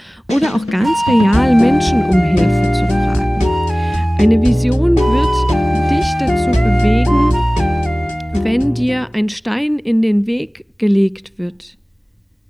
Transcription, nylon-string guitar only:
1.34 D#3 G3 D4 F4
1.59 G3 D4 F4
2.37 A#2 G3 D4 F4
2.89 G3 D4 F4
3.40 E3 D4 F#4 G#4
4.19 D4 F#4 G#4
4.45 B2
4.96 D4 F#4 G#4
5.49 D#3 G3 D4 F4
6.27 G3 D4 F4
6.54 A#2
7.06 G3 D4 F4
7.57 D#3 G3 D4 F4
8.35 G3 D4 F4
8.61 A#2
8.88 G3 D4 F4

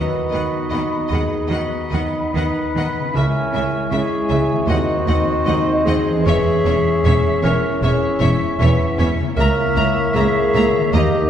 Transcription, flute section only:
Already playing: B5
1.51 B5
2.38 B5
3.17 G#5
3.93 G#5
4.70 D#5
6.28 E5
7.82 E5
9.37 E5
10.96 D#5

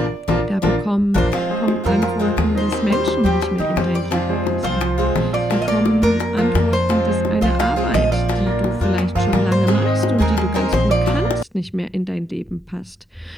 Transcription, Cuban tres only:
Already playing: D5
1.18 C5
1.86 A#4
2.57 C5
2.92 C5
3.26 G4
3.95 D5
4.64 C5
5.34 D5
5.62 D#5
5.68 D5
6.03 A#4
6.73 C5
7.42 C5
7.60 F5
7.95 D#5
8.12 D5
9.52 C5
10.22 A#4
10.56 A#4
10.74 C5
10.91 D5

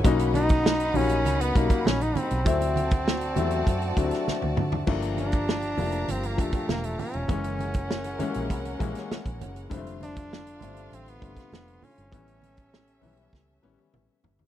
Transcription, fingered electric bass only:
0.05 B1
0.96 A#1
1.26 C#2
1.56 B1
1.86 A#1
2.31 B1
2.46 D2
3.37 E2
3.67 F#2
3.97 D2
4.28 muted fingered electric bass stroke
4.43 D2
4.58 D3
4.88 G1
5.79 F1
6.09 G1
6.39 F1
6.70 E1
7.15 E1
7.29 F#1
8.21 muted fingered electric bass stroke
8.36 A#1
8.51 C2
8.81 A#1
9.26 A#1
9.42 F#1
9.72 F1
10.62 G1
10.92 A1
11.23 G1
11.52 F1
11.98 G1
12.13 A1
13.04 B1
13.34 C#2
13.64 A1
13.94 A1
14.24 G1

